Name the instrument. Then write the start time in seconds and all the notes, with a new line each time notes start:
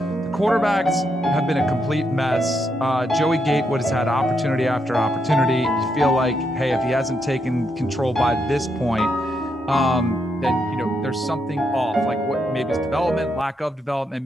grand piano
Already playing: F#2 F3 A#4 C5 C#5 D#5
0.10 A#3
0.47 C#4 C#5 F5
0.85 F3 C#5 F#5
1.23 C#3 F5 G#5
1.58 A2 D#5 F#5
1.98 E3
2.31 B3 C#5 E5
2.72 C#4
3.10 E3 E5 G#5
3.47 A3 D#5 F#5
3.84 A2 C#5 E5
4.21 E3 D#5 F#5
4.60 C#4
4.94 E4 E5 G#5
5.29 E3 E5 A5
5.64 A3 G#5 B5
5.99 C2 F#5 A5
6.36 E3
6.70 D4 E5 G5
7.10 E4
7.46 E3
7.82 G2
8.16 D#2 F5 G#5
8.59 F#3
8.98 C#4 A#5 D#6
9.39 D#4
9.71 F2 G#5 C6
10.10 D#4 F4
10.44 G#2 F#5 A#5
10.85 G#3
11.23 C#4
11.57 D#4 F5 G#5
11.94 G#3 C#5 F5
12.32 D#3 C5 D#5
12.70 D#2 A#4 C#5
13.07 G3 A#4 D#5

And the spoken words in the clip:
The quarterbacks, have been a complete mess. Uh, Joey Gatewood has had opportunity after opportunity. You feel like, hey, if he hasn't taken control by this point, um, then you know there's something off. Like what? Maybe his development, lack of development.